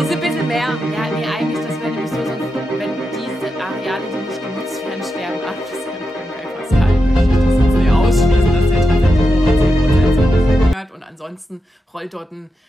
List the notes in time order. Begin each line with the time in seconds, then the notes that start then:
Already playing: A#4 D#5
0.10 D#3 D#4
0.24 D#3 A#3 D#4
0.39 D#3 D#4 G4
0.53 D#3 D#4
0.67 D#3 A#3 D#4
0.82 D#3 D#4 G4
0.96 D#3 A#3 D#4
1.11 D#3 D#4 G4
1.25 D#3 D#4
1.39 D#3 A#3 D#4
1.54 D#3 D#4 G4
1.68 D#3 D#4
1.83 D#3 A#3 D#4
1.97 D#3 D#4 G4
2.11 C3 C4 D#4 A#4 D#5, taiko
2.25 C3 D#4 G4
2.40 C3 D#4
2.55 C3 C4 D#4
2.69 C3 D#4 G4
2.83 C3 D#4
2.97 C3 C4 D#4
3.12 C3 D#4 G4
3.25 C3 C4 D#4
3.41 C3 D#4 G4
3.55 C3 D#4
3.69 C3 C4 D#4
3.84 C3 D#4 G4
3.98 C3 D#4
4.12 C3 C4 D#4
4.27 C3 D#4 G4
4.41 C3 C4 D#4
4.56 C3 D#4 G4
4.71 C3 D#4
4.85 C3 C4 D#4
4.99 C3 D#4 G4
5.14 C3 D#4
5.28 C3 C4 D#4
5.42 C3 D#4 G4
5.57 C3 C4 D#4
5.71 C3 D#4 G4
5.86 C3 D#4
6.00 C3 C4 D#4
6.14 C3 D#4 G4
6.29 C3 D#4
6.44 C3 A#3 C4 D#4 A#4
6.58 C3 D#4 G4
6.72 F1 F2 C3 G#3 C4 G#4 C5 F5, taiko
6.87 F2 F4 G#4
7.16 F2 G#4 C5 F5, taiko
7.30 F1 F2 F4 G#4
7.45 F2 G#4 C5
7.59 F1 F2 G#4 C5 F5, taiko
7.73 F2 F4 G#4
7.87 F1 F2 F4 G#4 C5 F5, taiko
8.02 F2 F4 G#4
8.16 F1 F2 G#4 C5
8.31 F2 G#4 C5 F5, taiko
8.45 F1 F2 F4 G#4
8.60 F2 G#4 C5
8.74 F1 F2 G#4 C5 F5
8.89 F2 F4 G#4
9.02 F1 F2 A3 D#4 A4 C5 D#5 F5, taiko
9.17 F2 F4 A4 C5
9.46 F2 A4 C5 F5, taiko
9.61 F1 F2 F4 A4 C5
9.75 F2 A4 D#5
9.89 F1 F2 A4 C5 F5, taiko
10.03 F2 F4 A4 C5
10.18 F1 F2 C4 A4 C5 F5, taiko
10.32 F2 F4 A4 C5
10.47 F1 F2 A4 D#5
10.61 F2 A4 C5 F5, taiko